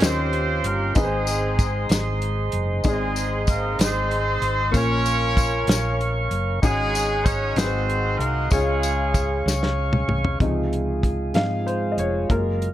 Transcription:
Already playing: C#4
0.00 D#2 D#3 C#4 D#4 F4 G4 C5 F5 C6, snare, closed hi-hat, tambourine
0.05 C4 F4 G4 C5
0.33 closed hi-hat
0.64 G1 A#3 A#4, closed hi-hat
0.95 G#1 G#2 G#3 C4 D#4 G#4 B4 C5 D#5, kick, closed hi-hat, tambourine
1.05 C5
1.27 closed hi-hat, tambourine
1.59 kick, closed hi-hat, tambourine
1.89 G#1, snare, closed hi-hat, tambourine
2.22 closed hi-hat
2.52 F#1, closed hi-hat
2.84 G#1 G#2 G#3 C4 D#4 G#4 D5, kick, closed hi-hat, tambourine
2.88 C4 D#4
2.93 D#5
3.16 closed hi-hat, tambourine
3.47 A#3 A#4, kick, closed hi-hat, tambourine
3.79 G#1 C4 D#4 G#4 C5, snare, closed hi-hat, tambourine
4.11 closed hi-hat
4.42 G#1, closed hi-hat
4.71 A#1 A#2 A#3 C#4 F4 A#4 C#5 F5 C#6, kick, closed hi-hat, tambourine
4.76 C#4 F4 A#4 C#5
5.06 closed hi-hat, tambourine
5.37 kick, closed hi-hat, tambourine
5.67 A#1, snare, closed hi-hat
5.71 tambourine
6.01 closed hi-hat
6.31 F#1, closed hi-hat
6.62 G#1 G#2 G#3 C#4 D#4 F#4 G#4 C#5 D#5 F#5, kick, closed hi-hat, tambourine
6.95 closed hi-hat, tambourine
7.26 C#4 C#5, kick, closed hi-hat, tambourine
7.56 G#1 G#2 C4 D#4 F#4 G#4 B4 C5 F#5 C6, snare, closed hi-hat, tambourine
7.65 C5
7.89 closed hi-hat
8.18 C2 A#3 A#4, closed hi-hat
8.51 C#2 C#3 G#3 C#4 F4 G#4 C#5 F5 C#6, kick, closed hi-hat, tambourine
8.83 closed hi-hat, tambourine
9.14 kick, closed hi-hat, tambourine
9.46 C#2, snare, tambourine
9.63 snare
9.93 mid tom
10.08 C2, mid tom
10.25 floor tom
10.40 C#2 C3 F3 G#3 D#4 F4 G#4, kick, closed hi-hat
10.73 closed hi-hat
11.03 kick, closed hi-hat
11.34 G#2 F3 C4 D#4 F5, snare, closed hi-hat
11.67 C5, closed hi-hat
11.92 D#5
11.97 F1 C#5, closed hi-hat
12.29 F#1 F#3 G#3 A#3 F4 A#4, kick, closed hi-hat
12.62 closed hi-hat

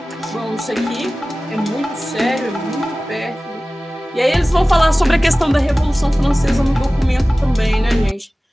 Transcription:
Already playing: E3 E4 G4 B4, riser
0.23 closed hi-hat, low woodblock
0.59 closed hi-hat, low woodblock
0.77 snare
0.87 closed hi-hat, low woodblock
0.95 closed hi-hat
0.99 closed hi-hat
1.04 snare, closed hi-hat
1.08 closed hi-hat
1.22 low woodblock
1.30 closed hi-hat
1.58 low woodblock
1.66 closed hi-hat
1.84 low woodblock
2.02 closed hi-hat
2.20 snare, low woodblock
2.30 closed hi-hat
2.37 closed hi-hat
2.55 low woodblock
2.73 closed hi-hat
2.83 low woodblock
4.34 E1, kick, closed hi-hat, low woodblock
4.52 open hi-hat
4.70 closed hi-hat
4.79 open hi-hat, low woodblock
5.05 snare, closed hi-hat
5.23 E1, closed hi-hat
5.33 low woodblock
5.41 closed hi-hat
5.51 kick
5.59 closed hi-hat
5.69 B1, open hi-hat
5.77 E1, kick, closed hi-hat, low woodblock
5.95 open hi-hat
6.13 closed hi-hat
6.23 open hi-hat
6.31 low woodblock
6.48 E1, snare, closed hi-hat
6.66 E1, open hi-hat
6.76 kick, snare, low woodblock
6.84 closed hi-hat
7.02 kick, open hi-hat
7.20 E1, kick, closed hi-hat
7.30 low woodblock
7.38 open hi-hat
7.55 closed hi-hat
7.65 open hi-hat
7.73 low woodblock
7.91 snare, closed hi-hat

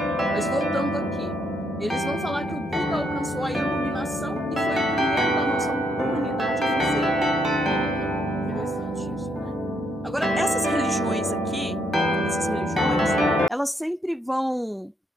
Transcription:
Already playing: A4 D5
0.19 G3 B4 E5
0.61 D5
1.02 F#3
1.90 E3 G5
2.72 D3 A4 F#5
3.55 F#3 D5
4.36 A3
4.56 E5
4.76 F#5
4.98 G5
5.17 B3 G4 F#5
5.99 C4 A4
6.40 E5
6.62 G5
6.80 D3 A4 F#5
7.03 E5
7.22 F#5
7.45 A5
7.66 G3 B4 G5
8.52 B3
9.36 A3
10.22 G3 G4 E5
10.64 G4 D5
11.07 F#3
11.94 E3 B4 G5
12.76 D3 A4 F#5
12.99 G4 E5
13.18 F#4 D5
13.39 E4 C5

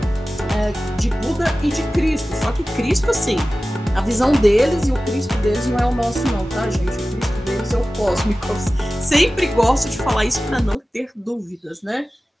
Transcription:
0.03 F#3 C#4 F#4 A4 E5, kick, closed hi-hat, ride
0.15 snare, closed hi-hat
0.27 snare, open hi-hat, ride
0.39 F#1 F#3 C#4 F#4 A4 E5, cross-stick, snare, closed hi-hat
0.51 kick, snare, clap, closed hi-hat, ride
0.63 snare, closed hi-hat
0.75 F#1 F#3 C#4 F#4 A4 F#5, open hi-hat, ride
0.87 closed hi-hat
0.99 kick, closed hi-hat, ride
1.11 F#1 F#3 C#4 F#4 A4 E5, cross-stick, closed hi-hat
1.23 open hi-hat, ride
1.35 closed hi-hat
1.47 F#2 A2 C#4 F#4 A4 C#5, kick, snare, clap, closed hi-hat, ride
1.59 closed hi-hat
1.71 A1 A2 C#4 G#4 A4 E5, open hi-hat, ride
1.83 closed hi-hat
1.95 A1 C#4 G#4 A4 E5, kick, closed hi-hat, ride
2.07 closed hi-hat
2.19 snare, open hi-hat, ride
2.31 A1 A2 C#4 G#4 A4 E5, snare, closed hi-hat
2.43 kick, snare, clap, closed hi-hat, ride
2.55 closed hi-hat, ride
2.67 A1 A2 C#4 G#4 A4 F#5, snare, open hi-hat, ride
2.79 closed hi-hat
2.91 kick, snare, closed hi-hat, ride
3.03 A1 A2 C#4 G#4 A4 E5, cross-stick, closed hi-hat
3.15 A1 A2 C#4 G#4 A4 F#5, open hi-hat, ride
3.27 closed hi-hat
3.39 kick, snare, clap, closed hi-hat, ride
3.51 A1 A2 C#4 G#4 A4 F#5, snare, closed hi-hat
3.63 A2 F#3 C#4 G#4 A4 G#5, open hi-hat
3.75 cross-stick, closed hi-hat
3.87 F#1 F#3 C#4 F#4 A4 E5, kick, closed hi-hat, ride
3.99 snare, closed hi-hat
4.11 snare, open hi-hat, ride
4.23 F#1 F#3 C#4 F#4 A4 E5, cross-stick, snare, closed hi-hat
4.35 kick, snare, clap, closed hi-hat, ride
4.47 snare, closed hi-hat
4.59 F#1 F#3 C#4 F#4 A4 B4 F#5, open hi-hat, ride
4.71 B4, closed hi-hat
4.83 kick, closed hi-hat, ride
4.95 F#2 F#3 C#4 F#4 A4 E5, cross-stick, closed hi-hat
5.07 A4, open hi-hat, ride
5.19 closed hi-hat
5.31 F#2 C#4 F#4 A4 C#5, kick, snare, clap, closed hi-hat, ride
5.43 F#4, closed hi-hat
5.55 B1 B2 B3 F#4 A4 D5, open hi-hat, ride
5.67 closed hi-hat
5.79 B1 B2 B3 F#4 A4 D5, kick, closed hi-hat, ride
5.91 closed hi-hat
6.03 snare, open hi-hat, ride
6.15 B1 B2 B3 E4 F#4 A4 D5, snare, closed hi-hat
6.27 kick, snare, clap, closed hi-hat, ride
6.39 closed hi-hat, ride
6.51 B1 B2 B3 F#4 A4 E5, open hi-hat, ride
6.63 F#4, closed hi-hat
6.75 kick, closed hi-hat, ride
6.87 B1 B2 B3 F#4 A4 D5, cross-stick, closed hi-hat
6.99 open hi-hat, ride
7.11 closed hi-hat
7.23 B1 B2 B3 F#4 A4 C#5, kick, snare, clap, closed hi-hat, ride
7.35 snare, closed hi-hat
7.47 B1 B3 F#4 A4 D5, open hi-hat, ride
7.59 cross-stick, closed hi-hat
7.71 F#1 F#3 C#4 F#4 A4 E5, kick, closed hi-hat, ride
7.83 snare, closed hi-hat
7.95 snare, open hi-hat, ride
8.07 F#1 F#3 C#4 F#4 A4 E5, cross-stick, snare, closed hi-hat
8.19 kick, snare, clap, closed hi-hat, ride
8.31 snare, closed hi-hat
8.43 F#1 F#3 C#4 F#4 A4 F#5, snare, open hi-hat, ride
8.55 snare, closed hi-hat
8.67 kick, closed hi-hat, ride
8.79 F#1 F#3 C#4 F#4 A4 E5, cross-stick, closed hi-hat
8.91 open hi-hat, ride
9.03 closed hi-hat
9.15 A2 C#4 F#4 A4 C#5, kick, snare, clap, closed hi-hat, ride
9.27 closed hi-hat
9.39 A1 A2 C#4 G#4 A4 E5, open hi-hat, ride
9.51 closed hi-hat
9.63 A1 A2 C#4 G#4 A4 E5, kick, closed hi-hat, ride
9.75 closed hi-hat
9.87 snare, open hi-hat, ride
9.99 A1 A2 C#4 G#4 A4 E5, cross-stick, snare, closed hi-hat
10.11 kick, snare, clap, closed hi-hat, ride
10.23 closed hi-hat, ride
10.35 A1 A2 C#4 G#4 A4 F#5, open hi-hat, ride
10.47 closed hi-hat
10.59 kick, closed hi-hat, ride
10.71 A1 A2 C#4 G#4 A4 E5, cross-stick, clap, closed hi-hat

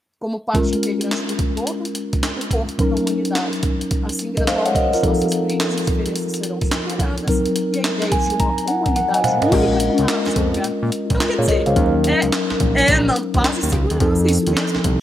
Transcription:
0.54 G#3 C#4 F4 A#4, kick, closed hi-hat
0.73 closed hi-hat
0.83 closed hi-hat
1.01 closed hi-hat
1.11 snare, clap, closed hi-hat
1.29 closed hi-hat
1.39 kick, closed hi-hat
1.57 closed hi-hat
1.67 closed hi-hat
1.85 closed hi-hat
1.95 closed hi-hat
2.13 kick, closed hi-hat
2.23 snare, clap, closed hi-hat
2.41 closed hi-hat
2.51 kick, closed hi-hat
2.69 closed hi-hat
2.78 F#3 C#4 D#4 A#4, kick, closed hi-hat
2.97 closed hi-hat
3.07 closed hi-hat
3.25 closed hi-hat
3.35 snare, clap, closed hi-hat
3.53 closed hi-hat
3.63 kick, closed hi-hat
3.81 closed hi-hat
3.91 kick, closed hi-hat
4.09 closed hi-hat
4.19 closed hi-hat
4.37 A#4 D#5, kick, closed hi-hat
4.47 C5 F5, snare, clap, closed hi-hat
4.66 C#5 F#5, closed hi-hat
4.75 A#4 D#5, kick, closed hi-hat
4.93 F4 A#4, closed hi-hat
5.03 F3 C4 D#4 A4, kick, closed hi-hat
5.22 closed hi-hat
5.32 closed hi-hat
5.50 closed hi-hat
5.60 snare, clap, closed hi-hat
5.78 closed hi-hat
5.87 kick, closed hi-hat
6.06 closed hi-hat
6.16 closed hi-hat
6.34 closed hi-hat
6.43 closed hi-hat
6.61 kick, closed hi-hat
6.71 snare, clap, closed hi-hat
6.90 closed hi-hat
6.99 kick, closed hi-hat
7.18 closed hi-hat
7.27 F#3 C4 D#4 A#4, kick, closed hi-hat
7.46 closed hi-hat
7.56 closed hi-hat
7.74 closed hi-hat
7.84 snare, clap, closed hi-hat
8.02 snare, closed hi-hat
8.12 G#5, kick, closed hi-hat
8.30 closed hi-hat
8.40 A#5, kick, closed hi-hat
8.58 closed hi-hat
8.68 F#5, closed hi-hat
8.86 kick, closed hi-hat
8.96 F#5, closed hi-hat, high tom
9.14 D#5 G#5, closed hi-hat
9.24 C5 F5 F#5, closed hi-hat, mid tom
9.42 A#4 D#5, closed hi-hat, floor tom
9.51 A#1 G#3 C#4 F4 A#4, kick, closed hi-hat, crash
9.80 closed hi-hat
9.98 C#2, closed hi-hat
10.08 snare, clap, closed hi-hat
10.26 F2, snare
10.36 F2, kick, closed hi-hat
10.54 closed hi-hat
10.64 A#2, closed hi-hat
10.83 A#2
10.92 closed hi-hat
11.10 A#1, kick, closed hi-hat
11.20 F4 A#4, snare, clap, closed hi-hat
11.38 A#2 G#4 C#5
11.48 A#4 D#5, kick, closed hi-hat
11.66 C#2 C5 F5, closed hi-hat
11.75 D#2 F#3 C#4 D#4 A#4, kick, closed hi-hat
12.04 closed hi-hat
12.22 C#2, closed hi-hat
12.32 snare, clap, closed hi-hat
12.50 A#1, snare
12.60 A#1, kick, closed hi-hat
12.78 closed hi-hat
12.88 A#1, kick, closed hi-hat
13.16 closed hi-hat
13.34 D#2, kick, closed hi-hat
13.44 snare, clap, closed hi-hat
13.63 D#2
13.72 C#2, kick, closed hi-hat
13.90 D#2, closed hi-hat
14.00 F2 F3 C4 D#4 A4, kick, closed hi-hat
14.29 closed hi-hat
14.47 D#2, closed hi-hat
14.57 snare, clap, closed hi-hat
14.75 C2, snare
14.84 C2, kick, closed hi-hat

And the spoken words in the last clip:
como parte integrante do todo, o corpo da humanidade. Assim, gradualmente, nossas brigas e diferenças serão superadas e a ideia de uma humanidade única tomará o seu lugar. Então, quer dizer, é, é Nando, paz e segurança, isso mesmo.